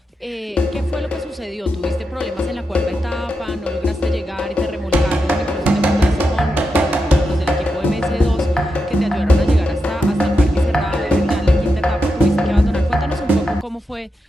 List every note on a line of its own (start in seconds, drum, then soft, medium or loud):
0.57 cowbell soft
0.57 djembe bass medium
0.75 djembe tone soft
0.93 cowbell soft
1.11 cowbell soft
1.11 djembe slap soft
1.66 djembe bass medium
1.84 cowbell soft
1.84 djembe slap soft
1.84 djembe tone soft
2.21 cowbell soft
2.21 djembe slap soft
2.39 cowbell soft
2.39 djembe tone medium
2.75 cowbell medium
2.75 djembe bass medium
2.93 djembe tone soft
3.12 cowbell soft
3.29 cowbell soft
3.29 djembe slap soft
3.48 djembe tone medium
3.66 cowbell soft
3.84 djembe bass medium
4.02 cowbell soft
4.02 djembe slap soft
4.02 djembe tone soft
4.39 cowbell soft
4.39 djembe slap soft
4.57 cowbell soft
4.57 djembe tone medium
4.93 bombo low medium
4.93 cowbell medium
4.93 djembe slap medium
4.93 low conga medium
4.93 djembe bass medium
5.11 djembe slap medium
5.11 djembe tone medium
5.29 bombo rim medium
5.29 cowbell medium
5.29 djembe slap medium
5.48 cowbell soft
5.48 djembe slap medium
5.66 djembe slap medium
5.66 high conga medium
5.66 djembe tone medium
5.66 low conga medium
5.84 bombo rim medium
5.84 cowbell medium
5.84 djembe slap medium
6.02 bombo low medium
6.02 djembe slap medium
6.02 djembe bass medium
6.20 cowbell soft
6.20 djembe slap medium
6.20 djembe tone soft
6.39 bombo rim medium
6.39 low conga medium
6.57 cowbell soft
6.57 djembe slap medium
6.75 cowbell soft
6.75 djembe slap loud
6.75 djembe tone medium
6.93 bombo rim medium
6.93 djembe slap medium
7.11 bombo low medium
7.11 cowbell medium
7.11 djembe slap medium
7.11 low conga medium
7.11 djembe bass medium
7.30 djembe tone medium
7.47 bombo rim medium
7.47 cowbell medium
7.47 djembe slap medium
7.66 cowbell soft
7.66 djembe slap soft
7.84 djembe tone medium
7.84 high conga medium
7.84 low conga medium
8.03 bombo rim medium
8.03 cowbell soft
8.20 bombo low medium
8.20 djembe bass medium
8.39 cowbell soft
8.39 djembe tone medium
8.57 bombo rim medium
8.57 low conga medium
8.75 cowbell soft
8.75 djembe slap medium
8.93 djembe tone medium
8.93 high conga medium
9.11 bombo rim medium
9.29 bombo low medium
9.29 cowbell medium
9.29 djembe tone medium
9.29 djembe bass medium
9.29 low conga medium
9.48 djembe tone medium
9.66 cowbell soft
9.84 cowbell soft
9.84 djembe slap medium
10.02 djembe tone medium
10.02 high conga medium
10.02 low conga medium
10.20 bombo rim medium
10.20 cowbell soft
10.20 djembe tone medium
10.38 bombo low loud
10.38 djembe tone medium
10.38 djembe bass medium
10.57 cowbell soft
10.57 djembe tone medium
10.75 bombo rim medium
10.75 low conga medium
10.93 cowbell soft
10.93 djembe slap soft
11.11 cowbell soft
11.11 high conga medium
11.11 djembe tone medium
11.29 bombo rim medium
11.29 djembe tone medium
11.47 bombo low medium
11.47 cowbell medium
11.47 djembe slap soft
11.47 djembe bass medium
11.47 low conga medium
11.66 bombo rim soft
11.66 djembe tone medium
11.84 bombo rim medium
11.84 cowbell soft
11.84 djembe slap soft
11.84 high conga soft
12.02 cowbell soft
12.02 djembe slap medium
12.02 djembe tone medium
12.20 high conga medium
12.20 djembe tone medium
12.20 low conga medium
12.38 bombo rim medium
12.38 cowbell soft
12.38 djembe slap soft
12.38 high conga soft
12.57 bombo low medium
12.57 djembe slap soft
12.57 djembe bass medium
12.75 cowbell soft
12.75 djembe tone medium
12.93 bombo rim medium
12.93 djembe slap soft
12.93 high conga soft
12.93 low conga medium
13.11 bombo rim soft
13.11 cowbell soft
13.11 djembe slap medium
13.29 cowbell soft
13.29 djembe tone loud
13.29 high conga medium
13.29 djembe tone medium
13.48 bombo rim medium